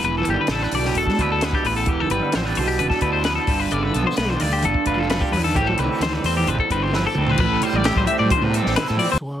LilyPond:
<<
  \new Staff \with { instrumentName = "Clean electric guitar" } { \time 4/4 \key a \minor \tempo 4 = 130 b'16 a'16 g'16 b'16 a'16 b'16 d''16 g'16 a'8 b'16 a'16 b'16 g'16 b'16 a'16 | g'16 a'16 b'8 c''16 b'16 c''16 g'16 b'16 a'16 b'16 c''16 b'16 a'8 b'16 | d''16 b'16 a'16 c''16 b'16 c''16 d''16 g'16 a'8 b'16 a'16 b'16 g'16 b'16 a'16 | g'16 a'16 b'8 c''16 b'16 c''16 g'16 b'16 a'16 b'16 c''16 b'16 a'8 b'16 |
b'8 c''16 d''16 g'16 c''16 e''16 d''16 c''16 b'16 a'8 b'16 a'16 d''16 c''16 | }
  \new Staff \with { instrumentName = "Clean electric guitar" } { \time 4/4 \key a \minor << { e'8 g8 d'4 d'8 e'8 b16 d'16 r8 | r8 g8 b16 d'8. d'8 e'8 b16 d'16 r8 | r8 b8 b16 d'8. d'8 f'8 d'8 r8 | <e g c' g'>4 g8 c'4 c'8 e'16 g'16 c'8 |
r8 g8 e'16 g'16 c'4 c'8 e'8 c'8 | } \\ { <e, e>4. b,2 e,8 | e4. b,2 g,8 | d4. g,2 g,8 | a,8 e4. e,2 |
a,2 e,2 | } >> }
  \new Staff \with { instrumentName = "Fingered electric bass" } { \clef bass \time 4/4 \key a \minor e,,8 g,,16 r16 a,,8 b,,8 e,,16 r16 d,4 a,,8 | e,,8 g,,16 r16 a,,8 b,,8 e,,16 r16 d,4 g,,8 | g,,8 b,,16 r16 b,,8 d,8 g,,16 r16 f,,4 e,8 | a,,8 c,16 r16 d,8 e,8 a,,16 r16 g,,4 d,8 |
a,,8 r16 a,,8 a,,16 r16 a,16 r16 a,8 a,,16 r16 a,16 r16 d,16 | }
  \new DrumStaff \with { instrumentName = "Drums" } \drummode { \time 4/4 hh8 hh8 <hh sn>8 hho16 sn16 hh16 <bd sn>16 <hh bd>8 <hh sn>16 bd16 hho8 | <hh bd>8 hh8 <hh sn>8 hho8 hh16 <bd sn>16 <hh bd>8 <hh sn>8 <hho bd>8 | hh8 hh8 <hh sn>8 hho8 hh16 bd16 <hh bd>8 <hh sn>16 bd16 hho8 | <hh bd>8 hh8 <hh sn>8 hho8 hh16 bd16 <hh bd>8 sn8 toml16 tomfh16 |
<cymc bd>8 hh8 <hh sn>16 bd16 hh8 <hh bd>8 hh16 sn16 <hh sn>8 hho8 | }
>>